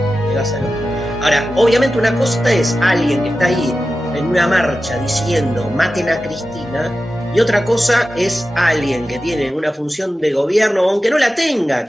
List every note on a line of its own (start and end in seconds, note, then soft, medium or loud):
0.00 0.44 G#1 medium
0.00 0.44 G#2 medium
0.00 0.63 G#2 medium
0.00 0.64 D#3 soft
0.00 0.36 F#3 medium
0.00 0.32 G#3 soft
0.00 0.13 D#4 medium
0.00 0.13 B4 medium
0.00 0.15 B4 soft
0.00 0.28 D#5 medium
0.00 0.14 F#5 medium
0.00 0.13 G#5 soft
0.00 0.16 B5 medium
0.12 0.64 D#4 medium
0.12 0.38 G#4 medium
0.12 0.60 A#4 medium
0.12 0.36 D#5 medium
0.12 0.37 G#5 medium
0.12 0.59 A#5 medium
0.35 0.64 F#3 soft
0.35 0.61 B4 medium
0.35 0.59 F#5 soft
0.35 0.59 G#5 medium
0.58 1.82 A#1 medium
0.58 1.82 A#2 medium
0.58 1.94 A#2 medium
0.58 3.41 A#2 medium
0.58 3.33 G#3 medium
0.58 1.49 G#4 loud
0.58 0.82 A#4 medium
0.58 3.32 D5 medium
0.58 0.81 D5 medium
0.58 1.50 G#5 medium
0.58 0.82 G#5 medium
0.83 1.28 F3 soft
0.83 1.06 A#4 medium
0.83 1.06 B4 medium
0.83 1.07 F5 medium
1.06 1.45 F#3 soft
1.06 1.29 A#4 medium
1.06 1.29 D5 medium
1.06 1.30 G#5 medium
1.29 2.20 F3 soft
1.29 1.52 A#4 medium
1.29 1.52 B4 medium
1.29 1.52 F5 medium
1.50 1.96 A#3 soft
1.50 1.97 B3 medium
1.50 1.73 A#4 medium
1.50 2.00 B4 medium
1.50 1.74 D5 medium
1.50 1.73 G#5 medium
1.75 2.14 B3 soft
1.75 1.98 A#4 medium
1.75 1.98 B4 medium
1.75 1.98 F5 medium
1.97 3.21 A#1 medium
1.97 3.21 A#2 medium
1.97 4.88 A#3 soft
1.97 2.89 A#3 medium
1.97 2.21 A#4 medium
1.97 2.89 A#4 medium
1.97 2.21 D5 medium
1.97 2.21 G#5 medium
2.21 2.66 F3 medium
2.21 2.44 A#4 medium
2.21 2.44 B4 medium
2.21 2.44 F5 medium
2.44 2.90 D4 medium
2.44 2.65 A#4 medium
2.44 2.66 D5 medium
2.44 2.65 G#5 soft
2.66 3.13 F3 soft
2.66 2.90 A#4 medium
2.66 2.91 B4 medium
2.66 2.90 F5 medium
2.90 3.36 D4 medium
2.90 3.41 D4 medium
2.90 3.15 A#4 medium
2.90 3.37 D5 medium
2.90 3.14 D5 medium
2.90 3.14 G#5 medium
3.12 3.41 F3 soft
3.12 3.37 A#4 soft
3.12 3.37 B4 medium
3.12 3.37 F5 soft
3.35 4.66 D#2 medium
3.35 4.88 D#3 medium
3.35 4.85 F#3 medium
3.35 3.84 B3 medium
3.35 3.60 A#4 medium
3.35 3.85 B4 medium
3.35 3.59 D#5 medium
3.35 4.84 D#5 medium
3.35 3.59 A#5 medium
3.60 4.08 D#4 soft
3.60 3.85 A#4 medium
3.60 3.85 D#5 soft
3.60 3.85 F#5 medium
3.84 4.66 A#3 medium
3.84 4.27 F4 soft
3.84 4.53 A#4 medium
3.84 4.09 A#4 medium
3.84 4.09 D#5 medium
3.84 4.09 A#5 soft
4.08 4.88 D#4 soft
4.08 4.33 A#4 soft
4.08 4.34 D#5 soft
4.08 4.34 F#5 soft
4.33 4.88 F#3 soft
4.33 4.57 A#4 medium
4.33 4.57 D#5 medium
4.33 4.58 A#5 soft
4.58 5.02 G#3 soft
4.58 4.84 A#4 medium
4.58 4.84 D#5 medium
4.58 4.84 F#5 soft
4.83 6.21 G#1 medium
4.83 6.21 G#2 medium
4.83 6.45 G#2 medium
4.83 6.39 F3 medium
4.83 5.34 C#4 medium
4.83 5.08 G#4 soft
4.83 5.37 C#5 medium
4.83 5.59 F5 medium
4.83 5.08 F5 medium
4.83 5.08 G#5 soft
5.09 5.60 F3 soft
5.09 5.35 B4 soft
5.09 5.35 F5 soft
5.09 5.35 G#5 soft
5.34 5.79 F#3 soft
5.34 5.44 B3 soft
5.34 5.60 G#4 soft
5.34 6.40 B4 medium
5.34 5.61 F5 soft
5.34 5.61 G#5 soft
5.44 5.53 C#4 soft
5.52 5.62 B3 soft
5.60 6.64 F3 soft
5.60 5.71 C#4 soft
5.60 5.87 B4 soft
5.60 6.40 D#5 medium
5.60 5.87 F5 soft
5.60 5.87 G#5 soft
5.71 5.80 B3 soft
5.79 5.89 C#4 soft
5.86 6.44 G#3 soft
5.86 5.98 B3 soft
5.86 6.11 G#4 soft
5.86 6.11 F5 soft
5.86 6.12 G#5 soft
5.96 6.07 C#4 soft
6.05 6.39 B3 medium
6.12 6.58 A#3 soft
6.12 6.39 B4 soft
6.12 6.40 F5 soft
6.12 6.41 G#5 soft
6.38 7.79 A#1 medium
6.38 9.51 A#2 soft
6.38 7.79 A#2 medium
6.38 9.16 F3 medium
6.38 7.93 A#3 medium
6.38 6.65 A#4 soft
6.38 7.95 A#4 medium
6.38 9.20 D5 medium
6.38 6.64 F5 soft
6.38 6.64 A#5 soft
6.65 7.17 F3 soft
6.65 6.93 D5 soft
6.65 6.93 F5 soft
6.65 6.92 A#5 soft
6.92 7.37 F#3 soft
6.92 7.19 A#4 soft
6.92 7.19 F5 soft
6.92 7.19 A#5 soft
7.18 8.22 F3 soft
7.18 7.45 D5 soft
7.18 7.45 F5 soft
7.18 7.45 A#5 soft
7.45 7.96 A#3 soft
7.45 7.70 A#4 soft
7.45 7.70 F5 soft
7.45 7.69 A#5 soft
7.71 8.16 B3 soft
7.71 7.98 D5 soft
7.71 7.97 F5 soft
7.71 7.99 A#5 soft
7.97 9.38 A#1 medium
7.97 9.38 A#2 soft
7.97 9.51 A#3 soft
7.97 8.23 A#4 soft
7.97 8.47 F5 medium
7.97 8.24 A#5 soft
8.23 8.75 F3 soft
8.23 8.50 D5 soft
8.23 8.50 F5 soft
8.49 9.03 F4 soft
8.49 8.75 A#4 soft
8.49 9.04 G#5 medium
8.49 8.75 A#5 soft
8.75 9.29 F3 soft
8.75 9.03 D5 soft
8.75 9.04 F5 soft
9.02 9.51 F4 soft
9.02 9.29 A#4 soft
9.02 9.51 F#5 soft
9.02 9.30 A#5 soft
9.29 9.51 F3 soft
9.29 9.51 D5 soft
9.29 9.51 F5 soft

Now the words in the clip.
Si negas al otro. Ahora, obviamente una cosa es alguien que está ahí en una marcha diciendo maten a Cristina, y otra cosa es alguien que tiene una función de gobierno, aunque no la tenga,